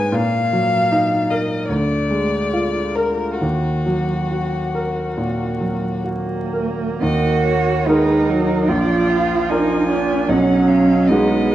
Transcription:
Already playing: grand piano G#2 G#3 D#4 B4, violin G#5
0.12 grand piano A#2, violin F5
0.53 grand piano F#3
0.92 grand piano D#4
1.30 grand piano A#4, violin D#5
1.69 grand piano D2, violin D5
2.11 grand piano G#3
2.53 grand piano F4
2.95 violin A#4, grand piano A#4
3.40 grand piano D#2, violin F#4
3.86 grand piano F#3
4.31 grand piano F#4
4.75 grand piano A#4
5.17 grand piano A#2
5.60 grand piano F#3
6.04 cello A#3, grand piano F#4
6.53 grand piano A#4
7.01 grand piano D#2, viola A#3, cello F#4, violin D#5
7.45 violin C#5
7.87 viola G#3, cello D#4, grand piano D#4 A#4, violin B4
8.29 viola F#3, violin A#4
8.68 grand piano A#1, viola F3, cello F4, violin D5
9.10 violin F5
9.50 grand piano D4 A#4, cello D#4, violin G#5
9.90 cello D4
10.29 grand piano B1, viola F#3, cello C#4, violin F#5
10.68 violin F5
11.07 viola G#3, grand piano G#3 D#4, cello B3, violin D#5
11.11 grand piano F#4

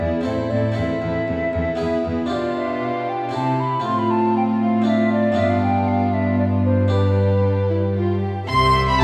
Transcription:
Already playing: harpsichord B3 E4 G#4
0.00 harpsichord E2, cello section E2, viola section B3, violin section E4 G#4, flute D5
0.21 harpsichord C4 E4 A4, viola section C4, flute C5
0.26 harpsichord A2, cello section A2, violin section E4 A4
0.50 harpsichord A2, cello section A2, viola section C4, violin section E4 A4, flute D5
0.72 harpsichord C4 E4 A4, flute E5
0.77 harpsichord E2, cello section E2, viola section C4, violin section E4 A4
1.02 harpsichord E2, cello section E2, viola section C4, violin section E4 A4
1.28 harpsichord E2, cello section E2, viola section C4, violin section E4 A4
1.53 harpsichord E2, cello section E2, viola section C4, violin section E4 A4
1.75 harpsichord B3 E4 G#4, viola section B3
1.80 harpsichord E2, cello section E2, violin section E4 G#4
2.05 harpsichord E2, cello section E2, viola section B3, violin section E4 G#4
2.26 harpsichord D4 F4 G4
2.31 harpsichord B2, cello section B2, viola section D4, violin section F4 G4, flute D5
2.58 flute E5
2.84 flute F5
3.09 flute G5
3.29 harpsichord C4 E4 G4
3.33 harpsichord C3, cello section C3, viola section C4, violin section E4, flute A5
3.60 flute B5
3.80 harpsichord C4 F4, violin section F4
3.84 harpsichord A2, cello section A2, violin section F4, flute C6
3.99 flute B5
4.11 flute A5
4.37 flute G5
4.62 flute F5
4.82 harpsichord C4 D4 F4
4.86 violin section D4, flute E5
5.13 flute D5
5.32 harpsichord B3 D4 F4
5.37 harpsichord G2, cello section G2, viola section B3, flute E5
5.50 flute F5
5.62 flute G5
5.88 flute F5
6.13 flute E5
6.39 flute D5
6.65 flute C5
6.88 viola section G3, harpsichord D4 G4, violin section G4, flute B4
6.92 violin section D4
7.45 violin section D4
7.70 violin section E4
7.96 violin section F4
8.23 violin section G4
8.48 double bass section C2, harpsichord C3, cello section C3, viola section G4, violin section E5 C6, flute C6
8.88 flute B5, violin section B5

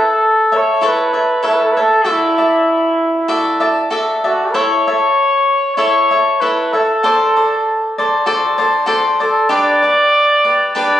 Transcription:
Already playing: cavaquinho A4 C#5 E5, trumpet A4
0.52 cavaquinho A4 C#5 E5
0.57 trumpet C#5
0.81 cavaquinho E4 A4 C#5 E5
0.86 trumpet B4
1.13 cavaquinho A4 C#5 E5
1.43 cavaquinho E4 A4 C#5 E5, trumpet A4
1.54 trumpet B4
1.62 trumpet A4
1.71 trumpet B4
1.77 cavaquinho A4 C#5 E5
1.81 trumpet A4
2.04 cavaquinho F#4 A4 D5 E5
2.09 trumpet E4
2.38 cavaquinho A4 D5 E5
3.28 cavaquinho F#4 A4 D5 E5
3.60 cavaquinho A4 D5 E5
3.90 cavaquinho F#4 A4 D5 E5
4.24 trumpet F#4, cavaquinho A4 D5 E5
4.54 cavaquinho E4 A4 C#5 E5, trumpet C#5
4.87 cavaquinho A4 C#5 E5
5.76 cavaquinho E4 A4 C#5 E5, trumpet C#5
6.11 cavaquinho A4 C#5 E5
6.41 cavaquinho E4 A4 C#5 E5, trumpet B4
6.73 trumpet A4, cavaquinho A4 C#5 E5
7.03 cavaquinho F#4 A4 C5 D5
7.36 cavaquinho A4 C5 D5
7.98 cavaquinho A4 C5 D5
8.26 cavaquinho F#4 A4 C5 D5
8.58 cavaquinho A4 C5 D5
8.86 cavaquinho F#4 A4 C5 D5
9.20 cavaquinho A4 C5 D5, trumpet A4
9.49 cavaquinho D4 G4 B4 D5, trumpet D5
9.82 cavaquinho G4 B4 D5
10.45 cavaquinho G4 B4 D5
10.75 cavaquinho D4 G4 B4 D5, trumpet D5

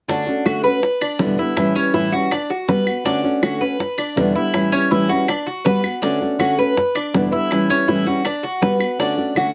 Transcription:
0.08 nylon-string guitar D3 A3 C#4 F#4, cuban tres D4, high bongo
0.26 nylon-string guitar A3 C#4 F#4, high bongo
0.45 nylon-string guitar D3 A3 C#4 F#4, cuban tres F#4, high bongo, claves
0.63 nylon-string guitar A3 C#4 F#4, cuban tres B4
0.82 muted nylon-string guitar stroke, high bongo
1.01 cuban tres D4, high bongo, claves
1.19 nylon-string guitar E2 B2 D3 G3 B3 E4, high bongo, low bongo
1.38 nylon-string guitar D3 G3 B3 E4, cuban tres E4, high bongo
1.56 nylon-string guitar A2 E3 G3 C#4 E4, high bongo, claves
1.75 nylon-string guitar G3 C#4 E4, cuban tres C#4, high bongo
1.94 nylon-string guitar A2 E3 G3 C#4 E4, cuban tres E4, high bongo
2.12 nylon-string guitar G3 C#4 E4, cuban tres F#4, high bongo
2.31 cuban tres D4, muted nylon-string guitar stroke, high bongo, claves
2.50 cuban tres F#4, high bongo
2.68 nylon-string guitar G3 B3 F#4, cuban tres B4, high bongo, low bongo
2.87 nylon-string guitar B3 F#4, claves
3.04 nylon-string guitar D3 A3 C#4 F#4, cuban tres D4, high bongo
3.23 nylon-string guitar A3 C#4 F#4, high bongo
3.42 nylon-string guitar D3 A3 C#4 F#4, cuban tres F#4, high bongo, claves
3.60 nylon-string guitar A3 C#4 F#4, cuban tres B4
3.79 muted nylon-string guitar stroke, high bongo
3.98 cuban tres D4, high bongo, claves
4.16 nylon-string guitar E2 B2 D3 G3 B3 E4, high bongo, low bongo
4.35 nylon-string guitar D3 G3 B3 E4, cuban tres E4, high bongo
4.53 nylon-string guitar A2 E3 G3 C#4 E4, high bongo, claves
4.72 nylon-string guitar G3 C#4 E4, cuban tres C#4, high bongo
4.90 nylon-string guitar A2 E3 G3 C#4 E4, cuban tres E4, high bongo
5.09 nylon-string guitar G3 C#4 E4, cuban tres F#4, high bongo
5.28 cuban tres D4, muted nylon-string guitar stroke, high bongo, claves
5.47 cuban tres F#4, high bongo
5.65 nylon-string guitar G3 B3 F#4, cuban tres B4, high bongo, low bongo
5.84 nylon-string guitar B3 F#4, claves
6.02 nylon-string guitar D3 A3 C#4 F#4, cuban tres D4, high bongo
6.21 nylon-string guitar A3 C#4 F#4, high bongo
6.38 nylon-string guitar D3 A3 C#4 F#4, cuban tres F#4, high bongo, claves
6.57 nylon-string guitar A3 C#4 F#4, cuban tres B4
6.77 muted nylon-string guitar stroke, high bongo
6.95 cuban tres D4, high bongo, claves
7.14 nylon-string guitar E2 B2 D3 G3 B3 E4, high bongo, low bongo
7.31 nylon-string guitar D3 G3 B3 E4, cuban tres E4, high bongo
7.51 nylon-string guitar A2 E3 G3 C#4 E4, high bongo, claves
7.69 nylon-string guitar G3 C#4 E4, cuban tres C#4, high bongo
7.88 nylon-string guitar A2 E3 G3 C#4 E4, cuban tres E4, high bongo
8.07 nylon-string guitar G3 C#4 E4, cuban tres F#4, high bongo
8.25 cuban tres D4, muted nylon-string guitar stroke, high bongo, claves
8.43 cuban tres F#4, high bongo
8.61 nylon-string guitar G3 B3 F#4, cuban tres B4, high bongo, low bongo
8.80 nylon-string guitar B3 F#4, claves
8.99 nylon-string guitar D3 A3 C#4 F#4, cuban tres D4, high bongo
9.17 nylon-string guitar A3 C#4 F#4, high bongo
9.35 nylon-string guitar D3 A3 C#4 F#4, cuban tres F#4, high bongo, claves

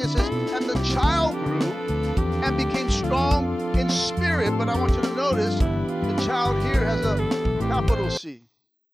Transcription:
Already playing: string section F3 D5 E5 B5, tine electric piano C4 D4 E4 F4
0.04 fingered electric bass D3, closed hi-hat
0.17 tine electric piano C4 D4 E4 F4, alto saxophone A4, kick, closed hi-hat
0.32 fingered electric bass B2, closed hi-hat
0.46 snare
0.60 snare
0.75 fingered electric bass C2, alto saxophone G4, snare
0.89 snare
1.02 fingered electric bass D2, tine electric piano F3 C4 D4 A4, horn section D4 F4 B4, alto saxophone F4, string section A4 D5 F5 A5, kick, crash
1.18 closed hi-hat
1.31 alto saxophone G4, closed hi-hat
1.46 fingered electric bass D3, closed hi-hat
1.61 alto saxophone A4, snare
1.88 fingered electric bass D2, closed hi-hat
2.03 snare, closed hi-hat
2.17 fingered electric bass E2, tine electric piano F3 C4 D4 A4, alto saxophone G4, kick, closed hi-hat
2.32 snare, closed hi-hat
2.46 fingered electric bass D2, closed hi-hat
2.60 closed hi-hat
2.74 snare
2.88 fingered electric bass G2, kick
3.02 fingered electric bass D2, tine electric piano F3 C4 D4 A4, alto saxophone F4, closed hi-hat
3.17 fingered electric bass E2, closed hi-hat
3.30 fingered electric bass F2, tine electric piano F3 C4 D4 A4, horn section D4 F4 A4, alto saxophone F4, string section D5 C6, kick, closed hi-hat
3.59 closed hi-hat
3.74 fingered electric bass F3, kick, closed hi-hat
3.89 snare
4.17 fingered electric bass F2, closed hi-hat
4.32 snare, closed hi-hat
4.45 fingered electric bass A2, tine electric piano F3 C4 D4 G4, closed hi-hat
4.53 tine electric piano A4
4.74 fingered electric bass F2, alto saxophone G4, closed hi-hat
4.89 kick, snare, closed hi-hat
5.03 snare
5.31 fingered electric bass G2, tine electric piano F3 C4 D4 A4, alto saxophone F4, closed hi-hat
5.46 closed hi-hat
5.60 fingered electric bass G1, tine electric piano E3 B3 D4 G4, horn section E4 G4 B4, alto saxophone E4, string section G4 D5 E5 B5, kick, closed hi-hat
5.89 alto saxophone F4, closed hi-hat
6.02 fingered electric bass G2, closed hi-hat
6.18 alto saxophone G4, snare
6.45 fingered electric bass G1, closed hi-hat
6.60 snare, closed hi-hat
6.74 fingered electric bass A1, tine electric piano E3 B3 D4 A4, alto saxophone B4, kick, closed hi-hat
7.02 fingered electric bass G1, closed hi-hat
7.17 alto saxophone A4, closed hi-hat
7.31 snare
7.45 fingered electric bass B1, kick
7.59 fingered electric bass A1, tine electric piano E3 A3 C4 G4, horn section G4 A4 C5, alto saxophone G4, string section A4 E5 G5 C6, closed hi-hat
7.74 fingered electric bass G1, closed hi-hat
7.88 fingered electric bass A1, alto saxophone C5, kick, closed hi-hat
8.03 closed hi-hat

